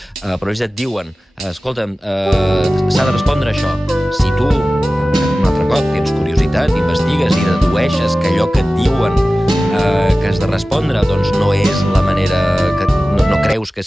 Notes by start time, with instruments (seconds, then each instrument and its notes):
0.16 closed hi-hat
0.78 closed hi-hat
1.40 closed hi-hat
2.25 analog synth lead G4
2.32 picked electric bass G1, analog synth lead F#4, grand piano A4, kick, closed hi-hat
2.63 picked electric bass G1, grand piano G3, closed hi-hat
2.94 grand piano B3, analog synth lead D5, snare, closed hi-hat
3.25 picked electric bass G1, grand piano D4, kick, closed hi-hat
3.57 grand piano D4, analog synth lead D5, closed hi-hat
3.88 grand piano E4, analog synth lead B4, closed hi-hat
4.19 picked electric bass G1, grand piano F#4, analog synth lead B4, kick, closed hi-hat
4.50 picked electric bass D2, grand piano A4, analog synth lead A4, kick, closed hi-hat
4.82 grand piano G4, analog synth lead B4, closed hi-hat
5.12 grand piano C4, snare, closed hi-hat
5.44 picked electric bass D2, grand piano D4, analog synth lead A4, kick, closed hi-hat
5.75 grand piano D4, analog synth lead G4, closed hi-hat
6.06 grand piano E4, closed hi-hat
6.37 picked electric bass D2, grand piano F#4, kick, closed hi-hat
6.68 picked electric bass E2, grand piano A4, analog synth lead B4, kick, closed hi-hat
6.99 picked electric bass E2, grand piano G4, closed hi-hat
7.31 grand piano B3, analog synth lead D5, snare, closed hi-hat
7.61 picked electric bass E2, grand piano D4, kick, closed hi-hat
7.93 grand piano D4, analog synth lead C5, closed hi-hat
8.24 grand piano E4, analog synth lead B4, closed hi-hat
8.54 picked electric bass E2, grand piano F#4, analog synth lead F#4, kick, closed hi-hat
8.85 picked electric bass A1, analog synth lead G4, grand piano A4, kick, closed hi-hat
9.17 grand piano G4, kick, closed hi-hat
9.48 grand piano C4, analog synth lead A4, snare, closed hi-hat
9.79 picked electric bass A1, grand piano D4, closed hi-hat
10.10 grand piano D4, kick, closed hi-hat
10.40 grand piano E4, closed hi-hat
10.71 picked electric bass A1, grand piano F#4, closed hi-hat
11.02 picked electric bass G1, grand piano A4, analog synth lead B4, kick, closed hi-hat
11.33 picked electric bass G1, grand piano G4, closed hi-hat
11.64 grand piano B3, analog synth lead D5, snare, closed hi-hat
11.95 picked electric bass G1, grand piano D4, kick, closed hi-hat
12.26 grand piano D4, analog synth lead D5, closed hi-hat
12.57 grand piano E4, closed hi-hat
12.89 picked electric bass C#2, grand piano F#4, kick, closed hi-hat
13.19 picked electric bass D2, grand piano A4, analog synth lead E5, kick, closed hi-hat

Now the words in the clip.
Eh, però ells et diuen, eh, escolta'm, eh, s'ha de respondre això. Si tu, un altre cop, tens curiositat, investigues i dedueixes que allò que et diuen eh, que has de respondre doncs no és la manera, que no, no creus que